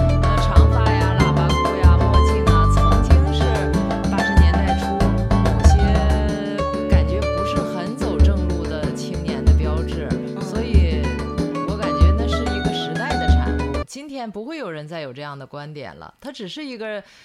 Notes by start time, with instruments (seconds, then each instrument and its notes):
Already playing: upright bass E1, nylon-string guitar E3 A3 D4 A4
0.08 mandolin D5, muted cavaquinho stroke, pandeiro, shaker
0.22 cavaquinho D4 A4 D5 E5, mandolin C#5, pandeiro, tamborim, surdo
0.37 cavaquinho A4 E5, pandeiro, tamborim, shaker, surdo
0.56 upright bass A1, nylon-string guitar E3 A3 D4 A4, pandeiro, tamborim, shaker, surdo
0.72 cavaquinho A4 D5 E5, pandeiro, shaker
0.86 nylon-string guitar A3 D4 A4, cavaquinho D4 A4 D5 E5, mandolin A5, pandeiro, tamborim
1.00 cavaquinho A4 D5 E5, pandeiro, shaker, surdo
1.19 upright bass D2, nylon-string guitar D3 C4 F#4 A4, cavaquinho F#4 A4 C5 D5, mandolin C6, pandeiro, shaker, surdo
1.36 nylon-string guitar C4 F#4 A4, cavaquinho A4 C5 D5, pandeiro, tamborim, shaker
1.49 nylon-string guitar C4 F#4 A4, mandolin C6, pandeiro, shaker, surdo
1.64 cavaquinho A4 C5 D5, pandeiro, tamborim, shaker
1.83 upright bass A1, nylon-string guitar A2, cavaquinho F#4 A4 C5 D5, pandeiro, shaker, surdo
1.98 nylon-string guitar C4 F#4 A4, cavaquinho A4 C5 D5, pandeiro, tamborim, shaker
2.14 upright bass D2, mandolin C6, pandeiro
2.27 cavaquinho A4 C5 D5, pandeiro, shaker, surdo
2.45 upright bass G1, nylon-string guitar G3 D4 G4 A4, cavaquinho D4 A4 D5 G5, mandolin D6, pandeiro, tamborim, shaker, surdo
2.63 muted cavaquinho stroke, pandeiro, shaker
2.76 cavaquinho D4 A4 D5 G5, mandolin D6, pandeiro, tamborim, shaker, surdo
2.90 cavaquinho A4 D5 G5, pandeiro, tamborim, shaker, surdo
3.09 upright bass D2, nylon-string guitar D3 D4 G4 A4, pandeiro, tamborim, shaker, surdo
3.26 cavaquinho A4 D5 G5, pandeiro, shaker
3.39 cavaquinho D4 A4 D5 G5, nylon-string guitar D4 G4 A4, mandolin G5, pandeiro, tamborim
3.53 cavaquinho A4 D5 G5, pandeiro, shaker, surdo
3.73 upright bass A1, nylon-string guitar A2 G3 C#4 E4, cavaquinho E4 A4 C#5 G5, pandeiro, shaker, surdo
3.89 cavaquinho A4 C#5 G5, pandeiro, tamborim, shaker
4.03 nylon-string guitar G3 C#4 E4, muted cavaquinho stroke, pandeiro, surdo
4.17 cavaquinho A4 C#5 G5, mandolin A5, pandeiro, tamborim, shaker
4.36 upright bass E2, nylon-string guitar E3, cavaquinho E4 A4 C#5 G5, pandeiro, shaker, surdo
4.53 nylon-string guitar G3 C#4 E4, cavaquinho A4 C#5 G5, pandeiro, tamborim, shaker
4.67 upright bass E2, mandolin G5, pandeiro
4.81 cavaquinho A4 C#5 G5, pandeiro, shaker, surdo
5.00 upright bass A1, nylon-string guitar A2 G3 C#4 E4, cavaquinho E4 A4 C#5 G5, pandeiro, tamborim, shaker, surdo
5.18 muted cavaquinho stroke, pandeiro, shaker
5.30 upright bass A1, nylon-string guitar G3 C#4 E4, cavaquinho E4 A4 C#5 G5, pandeiro, tamborim
5.45 cavaquinho A4 C#5 G5, pandeiro, tamborim, shaker, surdo
5.60 mandolin A5
5.64 upright bass B1, nylon-string guitar E3, pandeiro, tamborim, shaker, surdo
5.69 mandolin G5
5.79 nylon-string guitar G3 C#4 E4, cavaquinho A4 C#5 G5, mandolin F#5, pandeiro, shaker
5.88 mandolin G5
5.94 upright bass C#2, cavaquinho E4 A4 C#5 G5, pandeiro, tamborim
6.09 nylon-string guitar A3 D4 F#4, cavaquinho A4 C#5 G5, pandeiro, shaker, surdo
6.28 nylon-string guitar D3, pandeiro, surdo
6.45 pandeiro
6.58 mandolin C#5, pandeiro, surdo
6.73 nylon-string guitar A3 D4 F#4, pandeiro
6.91 nylon-string guitar A2, pandeiro, surdo
7.08 nylon-string guitar A3 D4 F#4, pandeiro
7.22 mandolin D5, pandeiro
7.37 pandeiro, surdo
7.54 nylon-string guitar D3 A3 D4 F#4, pandeiro, surdo
7.73 pandeiro
7.86 pandeiro
8.00 nylon-string guitar A3 D4 F#4, pandeiro, surdo
8.19 nylon-string guitar A2, pandeiro, surdo
8.36 nylon-string guitar A3 D4 F#4, pandeiro
8.50 pandeiro
8.65 pandeiro, surdo
8.82 nylon-string guitar D3 A3 B3 F#4, pandeiro, surdo
9.00 pandeiro
9.14 pandeiro, surdo
9.27 nylon-string guitar A3 B3 F#4, pandeiro
9.46 nylon-string guitar D3, pandeiro, surdo
9.63 nylon-string guitar A3 B3 F#4, pandeiro
9.77 pandeiro
9.92 pandeiro, surdo
10.10 nylon-string guitar D3 A3 B3 F#4, pandeiro, surdo
10.27 pandeiro
10.41 pandeiro
10.55 nylon-string guitar A3 B3 F#4, pandeiro, surdo
10.74 nylon-string guitar D3, pandeiro, surdo
10.91 nylon-string guitar A3 B3 F#4, pandeiro
11.04 mandolin B4, pandeiro
11.19 mandolin D5, pandeiro, surdo
11.38 nylon-string guitar E3 B3 D4 G#4, pandeiro, surdo
11.55 mandolin C#5, pandeiro
11.68 pandeiro, surdo
11.82 nylon-string guitar B3 D4 G#4, mandolin D5, pandeiro
12.01 nylon-string guitar B2, pandeiro, surdo
12.18 nylon-string guitar B3 D4 G#4, pandeiro
12.32 mandolin E5, pandeiro
12.46 mandolin F#5, pandeiro, surdo
12.65 nylon-string guitar E3 B3 D4 G#4, pandeiro, surdo
12.81 pandeiro
12.95 mandolin G#5, pandeiro
13.10 nylon-string guitar B3 D4 G#4, mandolin F#5, pandeiro, surdo
13.28 nylon-string guitar B2, pandeiro, surdo
13.46 nylon-string guitar B3 D4 G#4, pandeiro
13.59 mandolin B4, pandeiro
13.74 mandolin D5, pandeiro, surdo